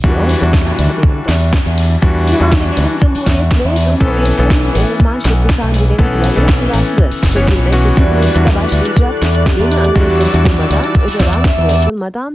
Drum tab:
HH |--o---o---o---o-|--o---o--oo---o-|--o---o---o---o-|--o---o--oo---o-|
SD |----o-----o-o---|----o-----o-o---|----o-----o-o---|----o-----o-o---|
BD |o---o---o---o---|o---o---o-o-o---|o---o---o---o---|o---o---o-o-o---|

HH |x-oxx-oxx-oxx-ox|x-oxx-oxxooxx-ox|
SD |----o-----o-o---|----o-----o-o---|
BD |o---o---o---o---|o---o---o-o-o---|